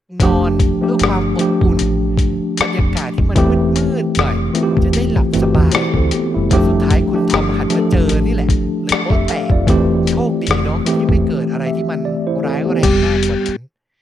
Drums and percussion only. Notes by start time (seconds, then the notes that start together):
0.20 kick, closed hi-hat
0.60 kick, closed hi-hat
0.99 closed hi-hat
1.04 cross-stick
1.39 closed hi-hat
1.61 kick
1.79 closed hi-hat
2.17 kick, closed hi-hat
2.57 cross-stick, closed hi-hat
2.79 kick
2.97 closed hi-hat
3.18 kick
3.36 kick, closed hi-hat
3.76 closed hi-hat
4.15 closed hi-hat
4.19 cross-stick
4.55 closed hi-hat
4.77 kick
4.93 closed hi-hat
5.16 kick
5.34 closed hi-hat
5.55 kick
5.71 cross-stick, closed hi-hat
5.94 kick
6.11 closed hi-hat
6.51 kick, closed hi-hat
6.90 kick, closed hi-hat
7.30 closed hi-hat
7.34 cross-stick
7.70 closed hi-hat
7.93 kick
8.09 closed hi-hat
8.49 kick, closed hi-hat
8.89 cross-stick, closed hi-hat
9.10 kick
9.28 closed hi-hat
9.50 kick
9.67 kick, closed hi-hat
10.07 closed hi-hat
10.47 closed hi-hat
10.51 cross-stick
10.86 closed hi-hat
11.09 kick
12.83 kick, closed hi-hat, crash
13.23 closed hi-hat
13.46 closed hi-hat